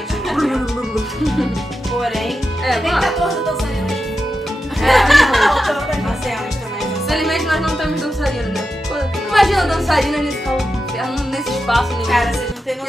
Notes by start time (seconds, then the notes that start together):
Already playing: B4
0.10 E1 B3 E4 G#4, kick, maracas
0.25 cross-stick, low agogo, maracas
0.39 B3 E4 G#4, closed hi-hat, maracas
0.54 G#1 B4, maracas
0.68 kick, cross-stick, low agogo, maracas
0.83 C#2 C#5, maracas
0.96 B3 E4 G#4 B4, kick, closed hi-hat, maracas
1.12 A#1 E4 G#4 C#5
1.25 B1 F#3 B3 C#4 B4, kick, snare, low agogo, maracas
1.29 F#4
1.41 C#5, maracas
1.55 G#1 F#3 B3 C#4 F#4, snare, low agogo, maracas
1.70 B3 C#4 F#4, snare, maracas
1.84 B1 B4, kick, snare, maracas
1.99 B4, maracas
2.14 D#2 F#3 B3 C#4 F#4 G#4 C#5, snare, low agogo, maracas
2.29 snare
2.42 E2 E3 E4 G#4 B4, muted nylon-string guitar stroke, kick, crash, maracas
2.57 cross-stick, low agogo, maracas
2.71 E3 B3 G#4 C#5, muted nylon-string guitar stroke, closed hi-hat, maracas
2.86 B1 B3 E4 G#4, closed hi-hat
3.01 G#4 B4, kick, cross-stick, closed hi-hat, low agogo, maracas
3.16 E3, maracas
3.30 E3 B3 E4 G#4 B4, closed hi-hat, maracas
3.45 C#2, closed hi-hat
3.58 A1 E3 A3 C#4 E4 G#4 A4, kick, cross-stick, closed hi-hat, low agogo, maracas
3.74 F#2 A3 C#4 A4, kick, maracas
3.89 A4 C#5, cross-stick, closed hi-hat, low agogo, maracas
4.03 C#2 A3 C#4 A4, closed hi-hat, maracas
4.17 B4, kick, closed hi-hat, maracas
4.33 E2, maracas
4.47 E3 A3 C#4 A4, cross-stick, closed hi-hat, low agogo, maracas
4.62 C#2, closed hi-hat, maracas
4.75 E1 E3 B3 E4 G#4 B4, kick, closed hi-hat, maracas
4.91 G#4, cross-stick, low agogo, maracas
5.04 E3 B3 E4 G#4, closed hi-hat, maracas
5.20 E2 B3 E4 G#4 B4, closed hi-hat
5.34 kick, cross-stick, closed hi-hat, low agogo, maracas
5.49 C#2 G#4, maracas
5.64 E3 B3 E4 G#4, closed hi-hat, maracas
5.79 G#1 F#4, closed hi-hat
5.93 B1 F#3 B3 C#4 F#4, kick, cross-stick, closed hi-hat, low agogo, maracas
6.08 G#1 B3 C#4 F#4 B4, kick, maracas
6.22 B2, cross-stick, closed hi-hat, low agogo, maracas
6.37 B3 C#4 F#4 A4, closed hi-hat, maracas
6.51 B2, kick, closed hi-hat, maracas
6.66 B4, maracas
6.80 F#2 F#3 B3 C#4 F#4 B4 E5, cross-stick, closed hi-hat, low agogo, maracas
6.95 C#5, closed hi-hat, maracas
7.09 E2 B3 E4 G#4 B4, kick, closed hi-hat, maracas
7.24 cross-stick, low agogo, maracas
7.39 B3 E4 G#4 C#5, closed hi-hat, maracas
7.54 B1 E4 G#4, closed hi-hat
7.68 B4 D#5, kick, cross-stick, closed hi-hat, low agogo, maracas
7.84 E3
7.97 B3 E4 G#4, muted clean electric guitar stroke, closed hi-hat, maracas
8.12 B1, closed hi-hat
8.26 A1 C#4 E4 A4 C#5, muted clean electric guitar stroke, kick, cross-stick, closed hi-hat, low agogo, maracas
8.41 F#2 E4 A4, kick, maracas
8.55 A4 C#5 E5, cross-stick, closed hi-hat, low agogo, maracas
8.70 C#2 E4 A4, closed hi-hat, maracas
8.84 B4, kick, closed hi-hat, maracas
9.00 E2, maracas
9.13 C#4 E4 G#4 A4 C#5, cross-stick, closed hi-hat, low agogo
9.29 F#1, closed hi-hat, maracas
9.42 E1 E4 G#4 B4, muted nylon-string guitar stroke, kick, closed hi-hat, maracas
9.58 G#4, cross-stick, low agogo
9.71 B3 E4 G#4, closed hi-hat, maracas
9.85 E2 E4 G#4 B4, closed hi-hat, maracas
10.01 G#4 B4, kick, cross-stick, closed hi-hat, low agogo, maracas
10.16 C#2 G#4, maracas
10.30 E4 F#4 G#4 C#5, closed hi-hat, maracas
10.45 G#1 F#4, closed hi-hat, maracas
10.59 B1 F#3 B3 C#4 F#4, kick, cross-stick, closed hi-hat, low agogo, maracas
10.74 G#1 C#4 B4, muted nylon-string guitar stroke, kick, maracas
10.78 B3
10.88 B2, cross-stick, closed hi-hat, low agogo, maracas
11.03 C#4 F#4 A4, closed hi-hat, maracas
11.07 B3
11.17 B2, kick, closed hi-hat, maracas
11.32 B4, maracas
11.46 B1 F#3 B3 C#4 G#4 C#5, cross-stick, closed hi-hat, low agogo, maracas
11.50 F#4
11.60 C#5, closed hi-hat, maracas
11.75 E2 B3 E4 G#4 B4, kick, closed hi-hat, maracas
11.90 cross-stick, low agogo, maracas
12.04 B3 E4 G#4 C#5, closed hi-hat, maracas
12.19 B1 E4 G#4, closed hi-hat
12.33 G#4 B4, kick, cross-stick, closed hi-hat, low agogo, maracas
12.48 E3, maracas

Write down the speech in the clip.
gente. Porém, É, Tem vamos lá. 14 dançarinas de fundo. É. Não temos também as dançarinas. Felizmente nós não temos dançarinas, né? Coisa- Não, Imagina não. dançarinas nesse calor do inferno, nesse espaço nenhum. Cara, vocês não têm noção.